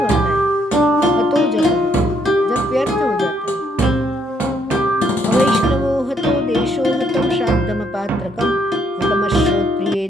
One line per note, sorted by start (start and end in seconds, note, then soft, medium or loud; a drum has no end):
0.00 0.14 G#4 medium
0.00 0.17 G#4 medium
0.09 1.37 G4 medium
0.09 0.75 G4 medium
0.09 riq medium
0.09 frame drum medium
0.71 1.42 D4 medium
0.71 1.07 D4 medium
0.71 riq medium
0.71 frame drum medium
1.02 1.64 F4 medium
1.02 1.37 F4 medium
1.02 riq medium
1.02 frame drum medium
1.36 1.58 D#4 medium
1.36 1.67 D#4 medium
1.58 3.03 D#4 medium
1.62 2.99 F4 medium
1.62 2.07 F4 medium
1.62 riq soft
1.62 frame drum medium
1.94 riq medium
1.94 frame drum medium
2.08 2.27 F4 medium
2.08 2.11 G4 medium
2.25 2.71 G4 medium
2.25 2.95 G4 medium
2.56 riq soft
2.56 frame drum medium
2.71 2.87 G4 medium
2.86 3.20 G#4 medium
2.86 3.25 G#4 medium
2.86 riq medium
2.86 frame drum medium
3.18 3.60 G4 medium
3.18 4.45 G4 medium
3.48 riq soft
3.60 3.82 D4 medium
3.60 3.66 D#4 soft
3.79 5.02 C4 medium
3.79 5.42 C4 medium
3.79 riq medium
3.79 frame drum medium
4.40 riq soft
4.40 frame drum medium
4.70 5.33 G4 medium
4.70 riq medium
4.70 frame drum medium
5.01 5.63 F4 medium
5.01 riq medium
5.09 riq medium
5.17 riq medium
5.24 riq medium
5.31 6.59 G4 medium
5.31 riq medium
5.31 frame drum medium
5.40 riq medium
5.47 riq medium
5.55 riq medium
5.63 6.17 F4 medium
5.63 frame drum medium
6.17 6.54 F4 medium
6.23 7.67 D#4 medium
6.23 frame drum medium
6.55 6.84 F4 medium
6.55 frame drum medium
6.85 6.92 F4 medium
6.93 7.00 F4 medium
7.00 7.09 F4 medium
7.09 7.13 F4 medium
7.14 7.22 F4 medium
7.14 frame drum medium
7.22 7.30 F4 medium
7.30 8.65 F4 medium
7.47 8.53 C5 medium
7.47 frame drum medium
8.09 frame drum medium
8.39 9.02 G4 medium
8.39 frame drum medium
8.72 9.34 F4 medium
9.01 9.96 G4 medium
9.01 frame drum medium
9.32 9.46 F4 medium
9.32 frame drum medium
9.38 9.91 D#4 medium
9.46 9.86 F4 medium
9.86 9.96 F4 medium
9.92 9.96 D#4 medium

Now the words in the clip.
होता है। हतो जप, जब व्यर्थ हो जाता है। अवैष्णवो हतो देशो हतम श्राद्धम पात्रकम। हतमश्रोत्रिय